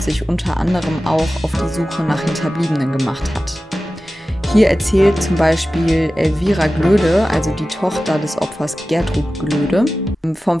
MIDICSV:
0, 0, Header, 1, 5, 480
1, 0, Start_track
1, 0, Tempo, 722892
1, 1032, Time_signature, 4, 2, 24, 8
1, 6738, End_track
2, 0, Start_track
2, 0, Title_t, "Ambient pad"
2, 0, Program_c, 0, 92
2, 4866, Note_on_c, 0, 64, 70
2, 4866, Note_on_c, 0, 69, 87
2, 4869, Note_on_c, 0, 55, 76
2, 4869, Note_on_c, 0, 60, 74
2, 6738, Note_off_c, 0, 55, 0
2, 6738, Note_off_c, 0, 60, 0
2, 6738, Note_off_c, 0, 64, 0
2, 6738, Note_off_c, 0, 69, 0
2, 6738, End_track
3, 0, Start_track
3, 0, Title_t, "Felt piano"
3, 0, Program_c, 1, 0
3, 1019, Note_on_c, 1, 52, 83
3, 1038, Note_on_c, 1, 61, 78
3, 1050, Note_on_c, 1, 68, 92
3, 1172, Control_c, 1, 64, 127
3, 1368, Note_off_c, 1, 52, 0
3, 1378, Note_off_c, 1, 61, 0
3, 1382, Note_on_c, 1, 52, 82
3, 1384, Note_off_c, 1, 68, 0
3, 1412, Note_on_c, 1, 61, 73
3, 1441, Note_on_c, 1, 68, 90
3, 2914, Note_off_c, 1, 52, 0
3, 2929, Note_off_c, 1, 61, 0
3, 2943, Note_on_c, 1, 50, 64
3, 2944, Note_off_c, 1, 68, 0
3, 2960, Control_c, 1, 64, 0
3, 2961, Note_on_c, 1, 60, 57
3, 2972, Note_on_c, 1, 65, 72
3, 3084, Control_c, 1, 64, 127
3, 3291, Note_off_c, 1, 50, 0
3, 3299, Note_off_c, 1, 60, 0
3, 3304, Note_on_c, 1, 50, 80
3, 3305, Note_off_c, 1, 65, 0
3, 3331, Note_on_c, 1, 60, 71
3, 3360, Note_on_c, 1, 65, 92
3, 4488, Note_off_c, 1, 50, 0
3, 4502, Note_off_c, 1, 60, 0
3, 4516, Note_off_c, 1, 65, 0
3, 4516, Note_on_c, 1, 50, 82
3, 4531, Note_on_c, 1, 60, 71
3, 4547, Note_on_c, 1, 65, 90
3, 4601, Note_off_c, 1, 50, 0
3, 4608, Note_off_c, 1, 60, 0
3, 4617, Note_off_c, 1, 65, 0
3, 4621, Note_on_c, 1, 50, 64
3, 4636, Note_on_c, 1, 60, 56
3, 4649, Note_on_c, 1, 69, 73
3, 4841, Note_off_c, 1, 50, 0
3, 4849, Note_off_c, 1, 60, 0
3, 4855, Note_off_c, 1, 69, 0
3, 4861, Note_on_c, 1, 57, 91
3, 4875, Note_on_c, 1, 67, 83
3, 4880, Control_c, 1, 64, 0
3, 4890, Note_on_c, 1, 72, 95
3, 5004, Control_c, 1, 64, 127
3, 5209, Note_off_c, 1, 57, 0
3, 5217, Note_off_c, 1, 67, 0
3, 5224, Note_off_c, 1, 72, 0
3, 5224, Note_on_c, 1, 57, 75
3, 5256, Note_on_c, 1, 67, 73
3, 5284, Note_on_c, 1, 72, 83
3, 6738, Note_off_c, 1, 57, 0
3, 6738, Note_off_c, 1, 67, 0
3, 6738, Note_off_c, 1, 72, 0
3, 6738, End_track
4, 0, Start_track
4, 0, Title_t, "Upright bass"
4, 0, Program_c, 2, 32
4, 78, Note_on_c, 2, 33, 83
4, 775, Note_off_c, 2, 33, 0
4, 800, Note_on_c, 2, 36, 82
4, 1011, Note_off_c, 2, 36, 0
4, 1032, Note_on_c, 2, 40, 90
4, 1151, Note_off_c, 2, 40, 0
4, 2132, Note_on_c, 2, 37, 91
4, 2221, Note_off_c, 2, 37, 0
4, 3093, Note_on_c, 2, 38, 96
4, 3895, Note_off_c, 2, 38, 0
4, 3917, Note_on_c, 2, 38, 84
4, 4148, Note_off_c, 2, 38, 0
4, 4152, Note_on_c, 2, 38, 90
4, 4852, Note_off_c, 2, 38, 0
4, 4875, Note_on_c, 2, 33, 88
4, 4992, Note_off_c, 2, 33, 0
4, 5978, Note_on_c, 2, 31, 86
4, 6065, Note_off_c, 2, 31, 0
4, 6738, End_track
5, 0, Start_track
5, 0, Title_t, "Drums"
5, 67, Note_on_c, 9, 42, 81
5, 133, Note_off_c, 9, 42, 0
5, 307, Note_on_c, 9, 42, 57
5, 308, Note_on_c, 9, 36, 85
5, 373, Note_off_c, 9, 42, 0
5, 374, Note_off_c, 9, 36, 0
5, 448, Note_on_c, 9, 38, 43
5, 515, Note_off_c, 9, 38, 0
5, 546, Note_on_c, 9, 42, 71
5, 553, Note_on_c, 9, 38, 98
5, 612, Note_off_c, 9, 42, 0
5, 620, Note_off_c, 9, 38, 0
5, 691, Note_on_c, 9, 38, 41
5, 757, Note_off_c, 9, 38, 0
5, 788, Note_on_c, 9, 46, 70
5, 795, Note_on_c, 9, 38, 44
5, 854, Note_off_c, 9, 46, 0
5, 861, Note_off_c, 9, 38, 0
5, 1029, Note_on_c, 9, 36, 101
5, 1029, Note_on_c, 9, 42, 77
5, 1095, Note_off_c, 9, 42, 0
5, 1096, Note_off_c, 9, 36, 0
5, 1270, Note_on_c, 9, 42, 61
5, 1337, Note_off_c, 9, 42, 0
5, 1412, Note_on_c, 9, 38, 38
5, 1479, Note_off_c, 9, 38, 0
5, 1509, Note_on_c, 9, 42, 80
5, 1517, Note_on_c, 9, 38, 99
5, 1576, Note_off_c, 9, 42, 0
5, 1583, Note_off_c, 9, 38, 0
5, 1748, Note_on_c, 9, 42, 63
5, 1814, Note_off_c, 9, 42, 0
5, 1989, Note_on_c, 9, 42, 84
5, 2055, Note_off_c, 9, 42, 0
5, 2132, Note_on_c, 9, 38, 37
5, 2198, Note_off_c, 9, 38, 0
5, 2226, Note_on_c, 9, 42, 58
5, 2229, Note_on_c, 9, 36, 84
5, 2293, Note_off_c, 9, 42, 0
5, 2296, Note_off_c, 9, 36, 0
5, 2362, Note_on_c, 9, 42, 40
5, 2429, Note_off_c, 9, 42, 0
5, 2468, Note_on_c, 9, 42, 75
5, 2475, Note_on_c, 9, 38, 95
5, 2534, Note_off_c, 9, 42, 0
5, 2541, Note_off_c, 9, 38, 0
5, 2709, Note_on_c, 9, 42, 61
5, 2775, Note_off_c, 9, 42, 0
5, 2845, Note_on_c, 9, 36, 82
5, 2911, Note_off_c, 9, 36, 0
5, 2946, Note_on_c, 9, 42, 84
5, 2949, Note_on_c, 9, 36, 104
5, 3013, Note_off_c, 9, 42, 0
5, 3015, Note_off_c, 9, 36, 0
5, 3187, Note_on_c, 9, 42, 64
5, 3189, Note_on_c, 9, 36, 84
5, 3253, Note_off_c, 9, 42, 0
5, 3256, Note_off_c, 9, 36, 0
5, 3332, Note_on_c, 9, 38, 36
5, 3398, Note_off_c, 9, 38, 0
5, 3428, Note_on_c, 9, 42, 75
5, 3436, Note_on_c, 9, 38, 97
5, 3495, Note_off_c, 9, 42, 0
5, 3502, Note_off_c, 9, 38, 0
5, 3563, Note_on_c, 9, 42, 38
5, 3629, Note_off_c, 9, 42, 0
5, 3666, Note_on_c, 9, 42, 66
5, 3733, Note_off_c, 9, 42, 0
5, 3810, Note_on_c, 9, 38, 46
5, 3877, Note_off_c, 9, 38, 0
5, 3906, Note_on_c, 9, 42, 88
5, 3973, Note_off_c, 9, 42, 0
5, 4148, Note_on_c, 9, 42, 58
5, 4149, Note_on_c, 9, 36, 89
5, 4214, Note_off_c, 9, 42, 0
5, 4216, Note_off_c, 9, 36, 0
5, 4293, Note_on_c, 9, 38, 46
5, 4360, Note_off_c, 9, 38, 0
5, 4389, Note_on_c, 9, 42, 79
5, 4397, Note_on_c, 9, 38, 101
5, 4456, Note_off_c, 9, 42, 0
5, 4463, Note_off_c, 9, 38, 0
5, 4535, Note_on_c, 9, 38, 45
5, 4601, Note_off_c, 9, 38, 0
5, 4632, Note_on_c, 9, 46, 74
5, 4639, Note_on_c, 9, 38, 47
5, 4698, Note_off_c, 9, 46, 0
5, 4705, Note_off_c, 9, 38, 0
5, 4870, Note_on_c, 9, 42, 82
5, 4871, Note_on_c, 9, 36, 101
5, 4936, Note_off_c, 9, 42, 0
5, 4938, Note_off_c, 9, 36, 0
5, 5111, Note_on_c, 9, 42, 58
5, 5177, Note_off_c, 9, 42, 0
5, 5256, Note_on_c, 9, 38, 42
5, 5323, Note_off_c, 9, 38, 0
5, 5353, Note_on_c, 9, 42, 81
5, 5361, Note_on_c, 9, 38, 104
5, 5420, Note_off_c, 9, 42, 0
5, 5427, Note_off_c, 9, 38, 0
5, 5591, Note_on_c, 9, 42, 64
5, 5657, Note_off_c, 9, 42, 0
5, 5829, Note_on_c, 9, 42, 86
5, 5896, Note_off_c, 9, 42, 0
5, 5975, Note_on_c, 9, 38, 39
5, 6042, Note_off_c, 9, 38, 0
5, 6070, Note_on_c, 9, 42, 59
5, 6071, Note_on_c, 9, 36, 88
5, 6137, Note_off_c, 9, 42, 0
5, 6138, Note_off_c, 9, 36, 0
5, 6209, Note_on_c, 9, 42, 38
5, 6275, Note_off_c, 9, 42, 0
5, 6312, Note_on_c, 9, 42, 83
5, 6319, Note_on_c, 9, 38, 104
5, 6378, Note_off_c, 9, 42, 0
5, 6385, Note_off_c, 9, 38, 0
5, 6553, Note_on_c, 9, 42, 63
5, 6620, Note_off_c, 9, 42, 0
5, 6687, Note_on_c, 9, 36, 88
5, 6738, Note_off_c, 9, 36, 0
5, 6738, End_track
0, 0, End_of_file